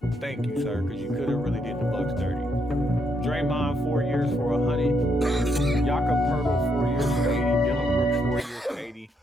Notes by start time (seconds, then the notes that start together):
0.02 B1 B2 F#5
0.16 D4
0.28 B3
0.38 B2 A4
0.42 F#5
0.56 D3
0.72 F#2 F#4 B4
1.09 B2
1.27 D3
1.45 B1 C#5
1.81 B2
1.99 D3
2.17 F#2 B4
2.52 B2 C#5
2.61 B4
2.70 D3 A4
2.79 B4
2.88 B1 D5
3.24 B2
3.42 D3
3.60 F#2
3.95 B2 C#5
4.13 D3
4.31 B1 B4
4.67 B2
4.85 D3
5.02 F#2 A4
5.38 B2 D5
5.56 D3
5.74 B1 F#5
6.10 B2
6.14 B5
6.27 D3
6.45 F#2 E5
6.81 B2 D5
6.99 D3
7.17 B1
7.52 B2
7.70 D3
7.88 F#2
8.24 B2